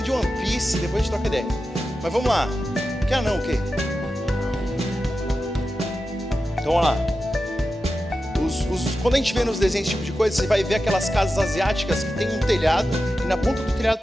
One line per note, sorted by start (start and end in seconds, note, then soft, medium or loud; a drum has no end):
0.00 0.21 C#2 medium
0.00 0.10 D3 medium
0.00 0.11 A3 medium
0.00 0.22 D4 medium
0.00 0.11 E4 medium
0.00 0.25 E4 medium
0.00 0.23 A4 loud
0.00 0.25 A4 medium
0.00 0.08 A4 medium
0.10 0.22 A3 soft
0.10 0.23 E4 soft
0.10 0.23 A4 medium
0.10 shaker medium
0.22 0.61 D2 loud
0.22 0.48 D3 medium
0.22 0.46 F#3 medium
0.22 1.08 A3 medium
0.22 0.47 A3 medium
0.22 1.09 B3 medium
0.22 0.48 B3 medium
0.22 1.09 D4 medium
0.22 1.09 F#4 medium
0.22 0.49 A4 medium
0.22 1.72 A4 medium
0.22 1.09 B4 medium
0.22 kick loud
0.22 shaker medium
0.35 shaker soft
0.47 0.60 F#3 medium
0.47 0.61 A3 medium
0.47 0.61 B3 medium
0.47 0.59 A4 medium
0.47 kick medium
0.47 tambourine soft
0.60 0.96 B1 medium
0.60 0.73 A3 soft
0.60 0.74 B3 medium
0.60 0.73 A4 medium
0.60 shaker medium
0.73 0.99 D3 loud
0.73 0.96 F#3 medium
0.73 0.98 A3 medium
0.73 0.99 B3 medium
0.73 1.00 A4 medium
0.73 snare loud
0.73 tambourine medium
0.73 shaker medium
0.86 shaker medium
0.98 1.34 D2 loud
0.98 1.11 F#3 medium
0.98 1.12 A3 medium
0.98 1.12 B3 medium
0.98 1.10 A4 medium
0.98 1.23 E5 medium
0.98 kick medium
0.98 tambourine soft
0.98 shaker medium
1.11 1.39 A3 medium
1.11 1.36 B3 medium
1.11 1.35 A4 medium
1.11 shaker medium
1.24 2.10 A3 loud
1.24 2.11 B3 loud
1.24 2.11 D4 medium
1.24 2.11 F#4 medium
1.24 2.12 C#5 loud
1.24 1.49 F#5 medium
1.24 kick loud
1.24 tambourine medium
1.24 shaker medium
1.36 1.48 A3 medium
1.36 1.50 B3 medium
1.36 1.49 A4 medium
1.36 shaker soft
1.48 2.22 D2 medium
1.48 1.74 F#3 medium
1.48 1.74 A3 medium
1.48 1.75 B3 medium
1.48 1.76 A4 medium
1.48 1.74 G5 medium
1.48 kick medium
1.48 tambourine medium
1.48 shaker medium
1.63 shaker soft
1.75 2.00 D3 medium
1.75 1.98 F#3 medium
1.75 2.00 A3 loud
1.75 2.01 B3 medium
1.75 2.02 A4 medium
1.75 2.23 A5 medium
1.75 snare loud
1.75 tambourine medium
1.75 shaker medium
1.87 shaker medium
1.99 2.13 F#3 medium
1.99 2.14 A3 medium
1.99 2.14 B3 medium
1.99 2.11 A4 medium
1.99 tambourine soft
1.99 shaker soft
2.12 2.26 A3 soft
2.12 2.25 B3 medium
2.12 2.25 A4 medium
2.12 shaker medium
2.24 2.61 G1 loud
2.24 2.51 G2 medium
2.24 2.51 D3 medium
2.24 2.48 G3 medium
2.24 2.49 B3 medium
2.24 3.11 D4 medium
2.24 2.51 D4 medium
2.24 3.12 G4 medium
2.24 2.78 G4 loud
2.24 2.52 G4 medium
2.24 3.12 B4 medium
2.24 kick loud
2.24 tambourine soft
2.24 shaker medium
2.38 shaker soft
2.49 2.63 G3 medium
2.49 2.64 B3 medium
2.49 2.62 D4 medium
2.49 2.61 G4 medium
2.49 tambourine soft
2.49 shaker medium
2.62 2.98 A1 medium
2.62 2.75 G3 soft
2.62 2.76 B3 medium
2.62 2.76 D4 medium
2.62 2.76 G4 medium
2.62 shaker medium
2.75 3.01 G2 medium
2.75 3.02 D3 medium
2.75 2.98 G3 loud
2.75 2.99 B3 medium
2.75 3.01 D4 loud
2.75 3.02 G4 medium
2.75 3.29 D5 loud
2.75 snare loud
2.75 tambourine medium
2.75 shaker medium
2.89 shaker medium
3.00 3.37 G1 loud
3.00 3.14 G3 medium
3.00 3.14 B3 medium
3.00 3.12 D4 medium
3.00 3.11 G4 medium
3.00 kick loud
3.00 tambourine soft
3.12 3.41 G3 soft
3.12 3.40 B3 soft
3.12 3.39 D4 medium
3.12 3.38 G4 medium
3.12 shaker medium
3.26 4.03 D4 medium
3.26 4.02 G4 medium
3.26 3.68 B4 loud
3.26 4.02 B4 medium
3.26 kick loud
3.26 tambourine medium
3.26 shaker medium
3.40 3.51 G3 soft
3.40 3.52 B3 medium
3.40 3.53 D4 medium
3.40 3.53 G4 medium
3.40 shaker soft
3.51 3.76 G1 medium
3.51 3.78 G3 medium
3.51 3.78 B3 medium
3.51 3.78 D4 medium
3.51 kick medium
3.51 tambourine medium
3.51 shaker medium
3.56 3.79 G4 medium
3.66 shaker soft
3.72 3.78 D5 medium
3.77 4.05 D2 medium
3.77 4.03 G2 medium
3.77 4.04 D3 medium
3.77 4.01 G3 medium
3.77 4.02 B3 medium
3.77 4.04 D4 medium
3.77 4.05 G4 medium
3.77 4.31 C#5 loud
3.77 snare loud
3.77 tambourine medium
3.77 shaker medium
3.90 shaker medium
4.01 4.27 G1 medium
4.01 4.16 G3 medium
4.01 4.16 B3 medium
4.01 4.89 E4 medium
4.01 4.17 E4 medium
4.01 4.89 G4 medium
4.01 4.90 B4 medium
4.01 tambourine soft
4.06 4.15 G4 medium
4.15 4.29 E4 soft
4.15 4.29 G4 soft
4.15 shaker medium
4.20 4.28 B3 soft
4.28 4.64 G1 loud
4.28 4.53 G3 medium
4.28 4.54 B3 medium
4.28 4.55 E4 medium
4.28 4.55 G4 loud
4.28 5.77 B4 medium
4.28 kick loud
4.28 tambourine soft
4.28 shaker medium
4.41 shaker soft
4.54 4.67 G3 medium
4.54 4.68 B3 medium
4.54 4.68 E4 medium
4.54 kick medium
4.54 tambourine soft
4.58 4.66 G4 medium
4.66 5.02 B1 medium
4.66 4.81 E4 soft
4.66 4.80 G4 medium
4.66 shaker medium
4.71 4.81 B3 medium
4.78 5.03 G3 medium
4.78 snare loud
4.78 tambourine medium
4.78 shaker medium
4.82 5.05 B3 medium
4.82 5.06 E4 medium
4.82 5.07 G4 loud
4.92 shaker medium
5.04 5.40 G1 loud
5.04 5.18 G3 medium
5.04 5.18 B3 medium
5.04 5.18 E4 medium
5.04 5.17 G4 medium
5.04 kick medium
5.04 tambourine soft
5.04 shaker medium
5.17 5.45 B3 soft
5.17 5.44 E4 medium
5.17 5.41 G4 medium
5.17 shaker medium
5.28 6.15 E4 medium
5.28 6.16 G4 medium
5.28 6.16 B4 loud
5.28 kick loud
5.28 tambourine medium
5.28 shaker medium
5.42 5.55 E4 medium
5.42 5.56 G4 medium
5.42 shaker soft
5.46 5.54 B3 medium
5.55 6.28 G1 medium
5.55 5.79 G3 medium
5.55 5.79 B3 medium
5.55 5.80 E4 medium
5.55 5.81 G4 medium
5.55 5.79 B5 medium
5.55 kick loud
5.55 tambourine medium
5.68 shaker soft
5.80 6.05 G3 medium
5.80 6.06 B3 medium
5.80 6.07 E4 medium
5.80 6.07 G4 medium
5.80 6.28 E5 medium
5.80 snare loud
5.80 tambourine medium
5.80 shaker medium
5.93 shaker medium
6.06 6.19 G3 medium
6.06 6.20 B3 medium
6.06 6.19 E4 medium
6.06 6.17 G4 medium
6.06 shaker soft
6.19 6.32 B3 soft
6.19 6.32 E4 medium
6.19 6.32 G4 medium
6.19 shaker medium
6.31 6.67 A1 loud
6.31 6.57 A2 medium
6.31 6.54 D3 medium
6.31 6.56 A3 medium
6.31 7.17 E4 loud
6.31 6.57 E4 loud
6.31 7.18 A4 medium
6.31 6.58 A4 medium
6.31 7.18 D5 loud
6.31 kick loud
6.31 shaker medium
6.45 shaker medium
6.55 6.69 D3 medium
6.55 6.70 A3 medium
6.55 6.70 E4 medium
6.55 6.68 A4 medium
6.55 6.84 F#5 loud
6.55 tambourine soft
6.55 shaker medium
6.69 7.05 B1 loud
6.69 6.83 E4 soft
6.69 6.82 A4 medium
6.69 shaker medium
6.73 6.83 A3 medium
6.82 7.08 A2 medium
6.82 7.07 D3 loud
6.82 7.08 A3 medium
6.82 7.08 E4 loud
6.82 7.09 A4 loud
6.82 7.35 E5 medium
6.82 snare loud
6.82 tambourine medium
6.82 shaker medium
6.96 shaker medium
7.08 7.43 A1 medium
7.08 7.21 D3 medium
7.08 7.21 A3 medium
7.08 7.20 E4 medium
7.08 7.18 A4 medium
7.08 kick medium
7.08 tambourine soft
7.08 shaker medium
7.19 7.47 A3 soft
7.19 7.46 E4 soft
7.19 7.44 A4 medium
7.19 shaker medium
7.32 8.19 E4 medium
7.32 8.19 A4 medium
7.32 8.20 B4 medium
7.32 8.13 D5 loud
7.32 kick medium
7.32 tambourine medium
7.32 shaker medium
7.45 7.59 A3 medium
7.45 7.59 E4 medium
7.45 7.58 A4 medium
7.45 shaker soft
7.58 7.83 A1 medium
7.58 7.83 D3 medium
7.58 7.84 A3 medium
7.58 7.84 E4 medium
7.58 7.84 A4 medium
7.58 kick medium
7.58 tambourine medium
7.58 shaker medium
7.72 shaker soft
7.84 8.08 E2 loud
7.84 8.09 A2 medium
7.84 8.07 D3 medium
7.84 8.08 A3 medium
7.84 8.09 E4 medium
7.84 8.10 A4 medium
7.84 snare loud
7.84 tambourine medium
7.84 shaker medium
7.97 shaker medium
8.08 8.33 C#2 medium
8.08 8.22 D3 medium
8.08 8.22 A3 medium
8.08 8.22 E4 medium
8.08 8.21 A4 medium
8.08 tambourine soft
8.12 9.08 F#5 medium
8.22 8.35 A3 soft
8.22 8.36 E4 medium
8.22 8.35 A4 medium
8.22 shaker medium
8.34 8.75 D2 loud
8.34 8.60 D3 medium
8.34 8.60 F#3 medium
8.34 8.61 A3 medium
8.34 9.20 B3 medium
8.34 8.62 B3 medium
8.34 9.21 D4 medium
8.34 9.21 F#4 medium
8.34 9.21 A4 medium
8.34 8.62 A4 medium
8.34 9.21 D5 loud
8.34 kick loud
8.34 tambourine soft
8.34 shaker medium
8.48 shaker medium
8.61 8.73 F#3 medium
8.61 8.74 A3 medium
8.61 8.74 B3 medium
8.61 8.72 A4 medium
8.61 kick medium
8.61 tambourine soft
8.61 shaker medium
8.73 9.09 B1 medium
8.73 8.86 A3 medium
8.73 8.86 B3 medium
8.73 8.86 A4 medium
8.73 shaker medium
8.85 9.11 D3 loud
8.85 9.09 F#3 medium
8.85 9.11 A3 loud
8.85 9.12 B3 loud
8.85 9.12 A4 loud
8.85 snare loud
8.85 tambourine medium
8.85 shaker medium
8.98 shaker medium
9.10 9.46 D2 medium
9.10 9.23 F#3 medium
9.10 9.24 A3 medium
9.10 9.23 B3 medium
9.10 9.22 A4 medium
9.10 kick medium
9.10 tambourine soft
9.10 shaker medium
9.23 9.50 A3 medium
9.23 9.50 B3 medium
9.23 9.49 A4 medium
9.23 shaker medium
9.36 10.22 B3 loud
9.36 10.22 D4 medium
9.36 10.22 F#4 loud
9.36 10.23 A4 loud
9.36 10.23 D5 loud
9.36 kick medium
9.36 tambourine medium
9.36 shaker medium
9.50 9.63 A3 medium
9.50 9.63 B3 medium
9.50 9.62 A4 medium
9.50 snare soft
9.50 shaker soft
9.62 10.34 D2 loud
9.62 9.88 F#3 medium
9.62 9.88 A3 medium
9.62 9.89 B3 medium
9.62 kick medium
9.62 tambourine medium
9.62 shaker medium
9.66 9.89 A4 medium
9.75 shaker soft
9.87 10.13 D3 medium
9.87 10.12 F#3 medium
9.87 10.14 A3 medium
9.87 10.14 B3 loud
9.87 10.14 A4 medium
9.87 snare loud
9.87 tambourine medium
9.87 shaker medium
10.00 shaker medium
10.13 10.26 F#3 medium
10.13 10.26 A3 medium
10.13 10.27 B3 medium
10.13 tambourine soft
10.17 10.25 A4 medium
10.26 10.40 A3 soft
10.26 10.39 B3 medium
10.26 10.39 A4 medium
10.26 shaker medium
10.37 10.73 G1 loud
10.37 10.64 G2 medium
10.37 10.64 D3 medium
10.37 10.62 G3 medium
10.37 10.64 B3 medium
10.37 11.23 D4 medium
10.37 10.65 D4 medium
10.37 11.24 G4 medium
10.37 10.65 G4 medium
10.37 11.24 B4 medium
10.37 10.91 B4 medium
10.37 kick loud
10.37 tambourine soft
10.37 shaker medium
10.51 shaker medium
10.63 10.76 G3 medium
10.63 10.77 B3 medium
10.63 10.77 D4 medium
10.63 tambourine soft
10.63 shaker medium
10.67 10.76 G4 medium
10.77 11.11 A1 medium
10.77 10.91 G3 medium
10.77 10.90 B3 medium
10.77 10.90 D4 medium
10.77 10.89 G4 medium
10.77 shaker soft
10.88 11.15 G2 medium
10.88 11.15 D3 medium
10.88 11.13 G3 loud
10.88 11.15 B3 loud
10.88 11.02 D5 loud
10.88 snare loud
10.88 tambourine medium
10.88 shaker medium
10.92 11.15 D4 medium
10.92 11.16 G4 loud
11.02 11.41 E5 loud
11.02 shaker medium
11.14 11.49 G1 loud
11.14 11.27 G3 medium
11.14 11.28 B3 medium
11.14 11.27 D4 medium
11.14 11.26 G4 medium
11.14 kick medium
11.14 tambourine soft
11.27 11.54 G3 soft
11.27 11.53 B3 soft
11.27 11.53 D4 medium
11.27 11.52 G4 medium
11.27 shaker medium
11.39 12.15 D4 medium
11.39 12.15 G4 medium
11.39 11.92 D5 loud
11.39 12.16 C#6 medium
11.39 kick loud
11.39 tambourine medium
11.39 shaker medium
11.52 11.64 G3 medium
11.52 11.65 B3 medium
11.52 11.66 D4 medium
11.52 11.65 G4 medium
11.52 snare soft
11.52 shaker soft
11.65 11.89 G1 medium
11.65 11.90 G3 medium
11.65 11.91 B3 medium
11.65 11.91 D4 medium
11.65 11.91 G4 medium
11.65 kick loud
11.65 tambourine soft
11.79 shaker soft
11.90 12.14 D2 loud
11.90 12.16 G2 medium
11.90 12.16 D3 medium
11.90 12.13 G3 medium
11.90 12.15 B3 medium
11.90 12.17 D4 medium
11.90 12.17 G4 medium
11.90 12.17 C#5 loud
11.90 snare loud
11.90 tambourine medium
11.90 shaker medium
12.03 shaker medium
12.14 12.39 G1 loud
12.14 12.28 G3 medium
12.14 12.29 B3 medium
12.14 13.02 E4 medium
12.14 12.29 E4 medium
12.14 13.02 G4 medium
12.14 12.28 G4 medium
12.14 13.03 B4 medium
12.14 12.40 C#5 medium
12.14 shaker soft
12.29 12.42 B3 soft
12.29 12.42 E4 soft
12.29 12.41 G4 medium
12.29 shaker medium
12.41 12.76 G1 loud
12.41 12.66 G3 medium
12.41 12.67 B3 medium
12.41 12.68 E4 medium
12.41 12.68 G4 medium
12.41 12.93 B4 loud
12.41 kick loud
12.41 tambourine soft
12.41 shaker medium
12.54 shaker medium
12.67 12.79 G3 medium
12.67 12.80 B3 medium
12.67 12.81 E4 medium
12.67 12.79 G4 medium
12.67 kick medium
12.67 tambourine soft
12.67 shaker medium
12.79 13.18 B1 loud
12.79 12.93 E4 medium
12.79 12.92 G4 medium
12.79 shaker medium
12.84 12.92 B3 soft
12.91 13.17 G3 medium
12.91 13.18 B3 loud
12.91 13.19 E4 medium
12.91 13.19 G4 medium
12.91 13.19 B4 medium
12.91 snare loud
12.91 tambourine medium
12.91 shaker medium
13.06 shaker medium
13.18 13.41 G1 loud
13.18 13.31 G3 medium
13.18 13.31 B3 medium
13.18 13.31 E4 medium
13.18 13.29 G4 medium
13.18 13.42 B4 medium
13.18 kick medium
13.18 tambourine soft
13.18 shaker medium
13.31 13.44 B3 soft
13.31 13.44 E4 soft
13.31 13.43 G4 medium
13.31 shaker medium
13.40 13.66 D2 loud
13.40 13.56 D3 medium
13.40 13.56 F#3 medium
13.40 13.93 A3 medium
13.40 13.93 C#4 medium
13.40 13.93 D4 medium
13.40 13.93 F#4 medium
13.40 13.93 C#5 loud
13.40 kick loud
13.40 tambourine medium
13.40 shaker medium
13.44 13.56 A3 medium
13.44 13.56 C#4 medium
13.44 13.55 F#4 medium
13.44 13.93 A4 medium
13.56 13.68 A3 soft
13.56 13.69 C#4 medium
13.56 13.68 F#4 medium
13.56 snare soft
13.56 shaker medium
13.67 13.93 C#2 medium
13.67 13.92 F#3 medium
13.67 13.93 A3 medium
13.67 13.93 C#4 medium
13.67 13.93 F#4 medium
13.67 kick medium
13.67 tambourine medium
13.67 shaker medium
13.81 shaker soft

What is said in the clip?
de One Piece, depois a gente troca ideia. Mas vamos lá. Quer não o quê? Então vamos lá. Os, os, quando a gente vê nos desenhos esse tipo de coisa, você vai ver aquelas casas asiáticas que tem um telhado e na ponta do telhado